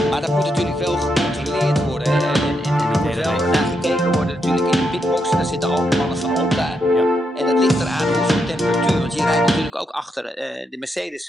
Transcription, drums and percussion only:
0.27 closed hi-hat
0.42 closed hi-hat
0.57 kick, closed hi-hat
0.87 closed hi-hat
1.02 closed hi-hat
1.16 kick, snare, closed hi-hat
1.46 closed hi-hat
1.61 closed hi-hat
1.76 kick, closed hi-hat
2.06 closed hi-hat
2.20 closed hi-hat
2.35 kick, snare, closed hi-hat
2.65 closed hi-hat
2.80 closed hi-hat
2.95 kick, closed hi-hat
3.24 closed hi-hat
3.39 closed hi-hat
3.54 kick, snare, closed hi-hat
3.84 closed hi-hat
3.99 closed hi-hat
4.14 kick, closed hi-hat
4.43 closed hi-hat
4.58 closed hi-hat
4.73 kick, snare, closed hi-hat
5.02 closed hi-hat
5.17 closed hi-hat
5.32 kick, closed hi-hat
5.62 closed hi-hat
5.77 closed hi-hat
5.92 kick, snare, closed hi-hat
6.21 closed hi-hat
6.36 closed hi-hat
6.51 kick, snare
7.70 kick, closed hi-hat, crash
8.00 closed hi-hat
8.15 closed hi-hat
8.29 kick, snare, closed hi-hat
8.59 closed hi-hat
8.74 closed hi-hat
8.89 kick, closed hi-hat
9.19 closed hi-hat
9.33 closed hi-hat
9.48 kick, snare, closed hi-hat

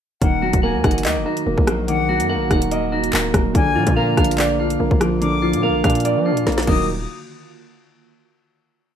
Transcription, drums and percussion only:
0.22 kick, closed hi-hat
0.53 kick, closed hi-hat
0.84 kick, cross-stick, closed hi-hat
0.91 closed hi-hat
0.98 closed hi-hat
1.05 clap, closed hi-hat
1.37 closed hi-hat
1.58 kick
1.67 cross-stick, closed hi-hat
1.88 closed hi-hat
2.20 closed hi-hat
2.51 kick, cross-stick, closed hi-hat
2.62 closed hi-hat
2.71 closed hi-hat
3.04 closed hi-hat
3.13 clap, closed hi-hat
3.34 kick, cross-stick, closed hi-hat
3.55 kick, closed hi-hat
3.87 kick, closed hi-hat
4.17 kick, cross-stick, closed hi-hat
4.24 closed hi-hat
4.31 closed hi-hat
4.38 clap, closed hi-hat
4.70 closed hi-hat
4.91 kick
5.01 cross-stick, closed hi-hat
5.22 closed hi-hat
5.53 closed hi-hat
5.84 kick, cross-stick, closed hi-hat
5.90 closed hi-hat
5.95 closed hi-hat
6.00 closed hi-hat
6.05 closed hi-hat
6.37 closed hi-hat
6.47 snare, closed hi-hat
6.52 closed hi-hat
6.58 snare, closed hi-hat
6.63 closed hi-hat
6.67 kick, crash

